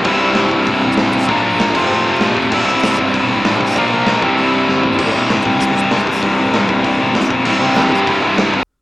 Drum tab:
CC |x-------|---x----|x-------|--------|
HH |--o-o-o-|o-o---o-|--o-o-o-|o-o-o---|
SD |--o---o-|--o---o-|--o---o-|--o---o-|
FT |--------|--------|--------|-------o|
BD |o--oo--o|o--o---o|o--oo--o|o--o----|

CC |x-------|--------|x-------|
HH |--o-o-o-|o-o-o-o-|--o-o-o-|
SD |--o---o-|--o---o-|--o---o-|
FT |--------|--------|--------|
BD |o--oo--o|o--oo--o|---oo--o|